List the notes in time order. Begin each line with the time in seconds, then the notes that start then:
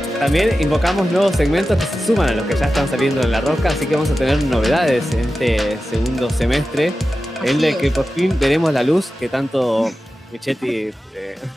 Already playing: A#3 C#4 F4 D#5
0.04 closed hi-hat, shaker
0.14 C#5, cross-stick, closed hi-hat
0.27 G#3, kick, closed hi-hat, shaker
0.31 shaker
0.35 shaker
0.39 cross-stick, closed hi-hat, shaker
0.43 shaker
0.47 A#3, kick, closed hi-hat, shaker
0.63 A#4, closed hi-hat
0.75 A#3, kick, cross-stick, closed hi-hat
0.87 clap, closed hi-hat
0.98 cross-stick, closed hi-hat
1.10 G#3, closed hi-hat
1.16 closed hi-hat
1.22 closed hi-hat
1.28 closed hi-hat
1.34 G#3, kick, cross-stick, closed hi-hat
1.43 D#4 G#4, closed hi-hat
1.56 G#3 C#5, cross-stick, closed hi-hat, high tom
1.60 closed hi-hat
1.63 closed hi-hat
1.66 kick, closed hi-hat
1.69 kick, closed hi-hat
1.74 kick
1.76 kick
1.79 D#5, kick, clap, closed hi-hat
1.89 F#3 A#4, cross-stick, closed hi-hat, shaker
2.05 closed hi-hat
2.16 G#3, kick, cross-stick, closed hi-hat
2.20 closed hi-hat
2.24 G#4 B4, closed hi-hat
2.28 closed hi-hat
2.32 closed hi-hat
2.36 closed hi-hat
2.40 G#3, closed hi-hat
2.51 C#5, kick, cross-stick, closed hi-hat, high tom
2.56 B3
2.64 kick, closed hi-hat
2.75 F#3, cross-stick, clap, closed hi-hat
2.87 closed hi-hat
2.98 G#3 G#4, closed hi-hat, high tom
3.11 G#4, closed hi-hat
3.17 cross-stick
3.22 G#3 A#4, kick, closed hi-hat
3.34 cross-stick, clap, closed hi-hat
3.46 closed hi-hat, high tom
3.58 F#3, kick
3.70 cross-stick, clap, closed hi-hat
3.82 G#3, closed hi-hat, shaker
3.93 G#4, cross-stick, closed hi-hat
3.97 closed hi-hat
4.01 closed hi-hat
4.05 G#3, kick, closed hi-hat, shaker
4.17 closed hi-hat
4.29 kick, cross-stick, clap, closed hi-hat
4.33 clap
4.37 clap
4.41 G#2, closed hi-hat
4.53 kick, cross-stick, closed hi-hat, high tom
4.55 high tom
4.57 high tom
4.60 high tom
4.62 F#3, clap, closed hi-hat, high tom
4.76 closed hi-hat
4.88 A#3, cross-stick, closed hi-hat
5.00 D#3
5.12 A#3, kick, closed hi-hat
5.23 closed hi-hat
5.35 cross-stick, closed hi-hat
5.47 kick, closed hi-hat
5.59 F4, cross-stick, clap, closed hi-hat
5.71 closed hi-hat
5.94 kick, closed hi-hat
6.06 closed hi-hat
6.14 C5
6.18 cross-stick, closed hi-hat
6.30 kick, closed hi-hat
6.42 C#5, kick, closed hi-hat
6.53 cross-stick, clap, closed hi-hat
6.65 closed hi-hat
6.77 cross-stick, closed hi-hat
6.89 closed hi-hat
7.01 kick, closed hi-hat
7.12 cross-stick, closed hi-hat
7.24 closed hi-hat
7.36 cross-stick, closed hi-hat
7.48 clap, closed hi-hat
7.60 closed hi-hat
7.72 cross-stick
7.79 kick, cross-stick
7.83 cross-stick, closed hi-hat
7.95 cross-stick, closed hi-hat
8.07 closed hi-hat
8.19 closed hi-hat
8.31 kick, cross-stick, closed hi-hat
8.42 clap, closed hi-hat
8.54 cross-stick, closed hi-hat
8.66 closed hi-hat
8.78 closed hi-hat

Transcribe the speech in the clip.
También invocamos nuevos segmentos que se suman a los que ya están saliendo en La Rosca, así que vamos a tener novedades en este segundo semestre, en el que es. por fin veremos la luz que tanto Michetti eh,